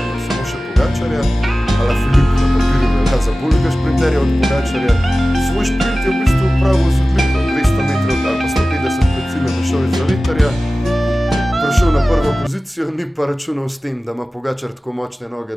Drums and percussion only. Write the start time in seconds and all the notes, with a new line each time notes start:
0.30 snare, ride
0.76 kick, ride
1.22 ride
1.68 snare, ride
2.14 kick, ride
2.37 ride
2.60 ride
3.06 snare, ride
3.51 kick, ride
3.97 ride
4.43 snare, ride
4.89 kick, ride
5.12 ride
5.35 ride
5.81 snare, ride
6.26 kick, ride
6.73 ride
7.18 snare, ride
7.64 kick, ride
7.88 ride
8.10 ride
8.56 snare, ride
9.02 kick, ride
9.47 ride
9.93 snare
10.08 mid tom
10.24 floor tom
10.40 kick, crash
10.85 closed hi-hat
11.32 snare, closed hi-hat
11.77 kick, closed hi-hat
12.24 closed hi-hat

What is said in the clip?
je imel samo še Pogačarja. Ala Filip na papirju velja za boljšega sprinterja od Pogačarja. Svoj sprint je v bistvu upravil z odliko. 200 metrov ali pa 150 pred ciljem je šel iz zavetarja, prišel na prvo pozicijo, ni pa računal s tem, da ima Pogačar tako močne noge,